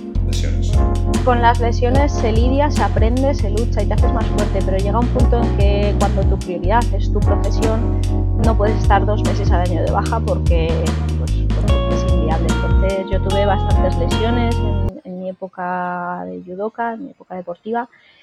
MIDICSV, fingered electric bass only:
0, 0, Header, 1, 2, 480
1, 0, Start_track
1, 0, Tempo, 810811
1, 1154, Time_signature, 4, 2, 24, 8
1, 8814, End_track
2, 0, Start_track
2, 0, Title_t, "Fingered electric bass"
2, 0, Program_c, 0, 33
2, 89, Note_on_c, 0, 29, 95
2, 656, Note_off_c, 0, 29, 0
2, 681, Note_on_c, 0, 29, 73
2, 1982, Note_off_c, 0, 29, 0
2, 2010, Note_on_c, 0, 29, 90
2, 2462, Note_off_c, 0, 29, 0
2, 2489, Note_on_c, 0, 29, 75
2, 2816, Note_off_c, 0, 29, 0
2, 2840, Note_on_c, 0, 34, 74
2, 3051, Note_off_c, 0, 34, 0
2, 3078, Note_on_c, 0, 35, 85
2, 3775, Note_off_c, 0, 35, 0
2, 3930, Note_on_c, 0, 30, 91
2, 4496, Note_off_c, 0, 30, 0
2, 4520, Note_on_c, 0, 30, 77
2, 4998, Note_off_c, 0, 30, 0
2, 4998, Note_on_c, 0, 32, 83
2, 5821, Note_off_c, 0, 32, 0
2, 5849, Note_on_c, 0, 39, 98
2, 6302, Note_off_c, 0, 39, 0
2, 6329, Note_on_c, 0, 39, 75
2, 6656, Note_off_c, 0, 39, 0
2, 6679, Note_on_c, 0, 32, 72
2, 6890, Note_off_c, 0, 32, 0
2, 6916, Note_on_c, 0, 34, 87
2, 7614, Note_off_c, 0, 34, 0
2, 7770, Note_on_c, 0, 29, 93
2, 8336, Note_off_c, 0, 29, 0
2, 8358, Note_on_c, 0, 29, 74
2, 8814, Note_off_c, 0, 29, 0
2, 8814, End_track
0, 0, End_of_file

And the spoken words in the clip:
lesiones. Con las lesiones se lidia, se aprende, se lucha y te haces más fuerte, pero llega un punto en que cuando tu prioridad es tu profesión, no puedes estar dos meses al año de baja porque, pues, pues porque es inviable. Entonces yo tuve bastantes lesiones en, en mi época de judoka, en mi época deportiva,